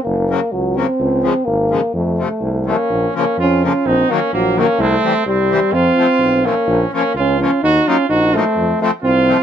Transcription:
X:1
M:2/4
L:1/8
Q:"Swing" 1/4=128
K:Fphr
V:1 name="Trumpet"
z4 | z4 | z3 D- | [K:Bbm] D D F F |
E D B, D | C2 C2 | F3 D- | D D F F |
G F G C- | C C F2 |]
V:2 name="Euphonium"
B,2 G, C- | C2 B,2 | =A,3 B,- | [K:Bbm] B, B, D D |
C B, G, B, | =A,2 =G,2 | C3 B,- | B, B, D D |
E D E =A,- | =A, A, C2 |]
V:3 name="Accordion" clef=bass
z [D,G,B,] z [D,G,B,] | z [D,F,A,] z [D,F,A,] | z [C,F,=A,] z [C,F,A,] | [K:Bbm] z [D,F,B,] z [D,F,B,] |
z [E,G,B,] z [E,G,B,] | z [=E,=G,C] z [E,G,C] | z [F,=A,C] z [F,A,C] | z [F,B,D] z [F,B,D] |
z [G,B,E] z [G,B,E] | z [F,=A,C] z [F,A,C] |]
V:4 name="Tuba" clef=bass
G,,,2 D,,2 | D,,2 A,,,2 | F,,2 C,,2 | [K:Bbm] B,,, z F,,2 |
B,,, z B,,,2 | C,, z C,,2 | F,, z _C,,2 | B,,, z D,,2 |
E,, z B,,,2 | F,, z C,,2 |]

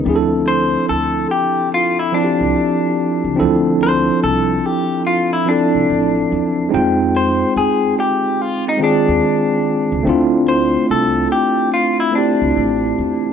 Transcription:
X:1
M:4/4
L:1/16
Q:"Swing 16ths" 1/4=72
K:Dm
V:1 name="Clean electric guitar"
z2 c2 A2 G2 F E D6 | z2 c2 A2 G2 F E D6 | z2 c2 _A2 G2 F _E D6 | z2 c2 A2 G2 F E D6 |]
V:2 name="Tine electric piano"
[F,CDE^GA]6 z4 [F,CDEF=G]4 z2 | [E,F,CDEA]6 z4 [F,CDEA]4 z2 | [_A,C_EFg]6 z4 [_E,A,CF_A]4 z2 | [A,CDEF]6 z4 [A,CDEG]4 z2 |]
V:3 name="Upright bass" clef=bass
D,,4 D,,2 z4 z C,, z3 ^C,, | D,,4 C,,2 z4 z C,, A,,,2 E,,2 | F,,4 F,,2 z4 z _E,, z3 ^C,, | D,,4 C,,2 z4 z C,, A,,,2 E,,2 |]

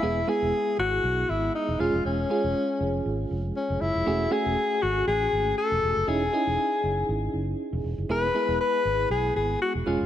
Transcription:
X:1
M:4/4
L:1/16
Q:"Swing 16ths" 1/4=119
K:E
V:1 name="Alto saxophone"
E2 G4 F4 E2 D2 ^E2 | C8 z4 C2 E2- | E2 G4 F2 G4 A4 | G8 z8 |
B4 B4 G2 G2 F2 ^E2 |]
V:2 name="FM electric piano"
[G,B,EG]2 [G,B,EG]4- [G,B,EG] z6 z [G,C^EG]2- | [G,C^EG]2 [G,CEG]4- [G,CEG] z8 z | [A,CFG]2 [A,CFG]4- [A,CFG] z8 z | [CDEG]2 [CDEG]4- [CDEG] z8 z |
[G,B,EG]2 [G,B,EG]4- [G,B,EG] z6 z [G,C^EG]2 |]
V:3 name="Fingered electric bass" clef=bass
E,,,2 z E,,, z2 G,,,2 B,,,2 G,,,2 z E,,, E,,, ^E,,, | E,,,2 z E,,, z2 ^E,,,2 G,,,2 E,,,2 z E,,, F,,, E,,, | E,,,2 z E,,, z2 G,,,2 A,,,2 G,,,2 z E,,, E,,, F,,, | E,,,2 z E,,, z2 F,,,2 G,,,2 F,,,2 z E,,, E,,, F,,, |
E,,,2 z E,,, z2 G,,,2 B,,,2 G,,,2 z E,,, E,,, ^E,,, |]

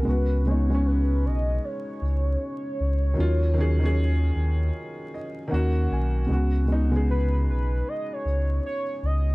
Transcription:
X:1
M:4/4
L:1/16
Q:"Swing 16ths" 1/4=77
K:Dbmix
V:1 name="Soft synth lead"
c2 d2 c2 e2 d8- | d12 z4 | z4 c2 c2 e d3 d2 e2 |]
V:2 name="Upright piano"
z16 | z8 z2 e2 g2 a2 | z16 |]
V:3 name="Upright piano"
[D,A,CG]2 [D,A,CE] [D,A,CD]6- [D,A,CD] z6 | [E,G,DF]2 [E,G,DA] [E,G,DA]6- [E,G,DA] z2 [E,B,DG]4 | [D,A,CG]2 [D,A,CE] [D,A,CA]6- [D,A,CA] z6 |]
V:4 name="Sub bass" clef=bass
D,,6 C,,2 z2 D,,2 z2 D,,2 | E,,6 E,,2 z4 E,,2 C,,2 | D,,6 C,,2 z2 D,,2 z2 D,,2 |]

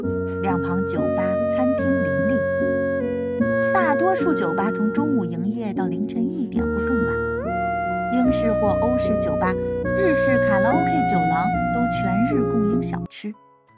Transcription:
X:1
M:4/4
L:1/8
Q:1/4=75
K:F#
V:1 name="Clarinet"
A2 d2 c3 B | c2 A3 z3 | A2 e2 d3 B | c2 f2 e2 G z |]
V:2 name="Grand piano" clef=bass
F,, C, [A,CF] A, F,, C, [A,CF] A, | A,, A, [F,CF] F, A,, A, [F,CF] F, | D,, A,, [F,A,A] F, B,,, F,, [F,B,G] F, | B,,, B,, [E,CG] E, B,,, B,, [E,CG] E, |]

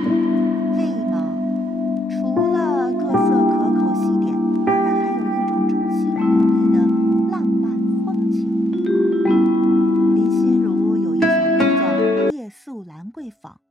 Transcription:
X:1
M:4/4
L:1/16
Q:"Swing 16ths" 1/4=78
K:Gmix
V:1 name="Hollow-body jazz guitar"
E12 F4 | G8 G6 z2 | z16 | z8 z2 E2 ^C4 |]
V:2 name="Vibraphone"
z16 | z16 | z12 z F G E- | E z12 ^c A G |]
V:3 name="Vibraphone"
[G,B,De]16 | [G,_B,DE]12 [G,B,DE]4 | [G,A,CE]16 | [G,B,^CE]16 |]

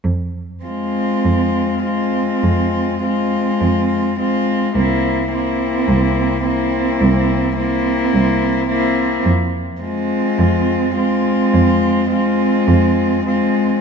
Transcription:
X:1
M:4/4
L:1/8
Q:1/4=52
K:Fm
V:1 name="Cello"
z F2 F2 F2 F | =E E2 E2 E2 E | z F2 F2 F2 F |]
V:2 name="Cello"
z C2 C2 C2 C | C C2 C2 C2 C | z C2 C2 C2 C |]
V:3 name="Cello" clef=bass
z A,2 A,2 A,2 A, | B, B,2 B,2 B,2 B, | z A,2 A,2 A,2 A, |]
V:4 name="Cello" clef=bass
F,,2 F,,2 F,,2 F,,2 | C,,2 C,,2 C,,2 C,,2 | F,,2 F,,2 F,,2 F,,2 |]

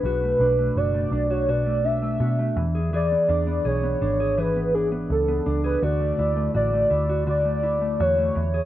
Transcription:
X:1
M:4/4
L:1/16
Q:1/4=83
K:Dlyd
V:1 name="Soft synth lead"
B4 d3 c d2 e4 z2 | d4 c4 B2 G2 A3 B | d4 d4 d4 c4 |]
V:2 name="Clean electric guitar"
[B,,F] A, D A, F A, D F [B,,F] A, D A, F A, E, G | [E,G] B, D B, G B, D G [E,G] B, D B,2 B, D G | [D,F] A, E A, F A, E F [D,F] A, E A, F A, E, G |]
V:3 name="Picked electric bass" clef=bass
B,,,2 B,,,2 F,,,2 B,,,6 B,,2 E,,2- | E,,2 E,,2 B,,,2 G,,,6 C,,2 C,,2 | D,,2 D,,2 A,,,2 D,,6 E,,2 E,,2 |]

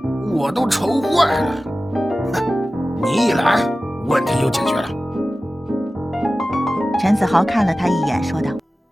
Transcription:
X:1
M:4/4
L:1/8
Q:"Swing" 1/4=223
K:Bb
V:1 name="Grand piano"
z6 [Aa] [Gdeg]- | [Gdeg] [Begb] [Aa] z3 [Gdeg] [FBdf]- | [FBdf] [Aa] [Gg] z3 [cc'] [Bdfb]- | [Bdfb] [dfbd'] [Bdfb] z3 [cc'] [Befb]- |
[K:Bbdor] [Befb] [dabd'] [ebc'e'] z4 z | z4 z f a c' | d' c' b a g B d f | g2 b a2 z3 |]
V:2 name="Grand piano"
[C,,C,]2 [B,CDE] z [G,,,G,,]2 [B,CDE] z | G,,,2 [B,CDE] z G,,,2 [B,CDE] z | C,,2 [C,B,DF] z [F,,,F,,]2 [C,B,DF] z | [F,,,F,,]2 [C,B,DF] z F,,,2 [C,B,DF] z |
[K:Bbdor] B,,,2 [A,B,CDE] z F,,,2 [A,B,CDE] z | F,,,2 [A,B,CDE] z F,,,2 [A,B,CDE] z | [F,,,F,,]2 [A,B,CDE] z F,,,2 [A,B,CDE] z | F,,,2 [A,B,CDE] z [F,,,F,,]2 [A,B,CDE] z |]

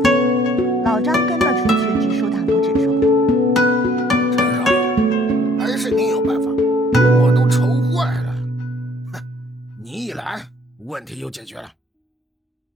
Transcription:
X:1
M:3/4
L:1/8
Q:"Swing 16ths" 1/4=101
K:Bm
V:1 name="Koto"
c4 d d | e4- e z | z B2 d d c- | c4 z2 |
B6- | B6 |]
V:2 name="Handpan"
z2 F B,2 F- | F C2 A C A | B,2 F B,2 F- | F C2 A C A |
z6 | z6 |]
V:3 name="Handpan"
B,4 z2 | A,4 z2 | z6 | A,4 z2 |
[B,,B,DFB]6- | [B,,B,DFB]6 |]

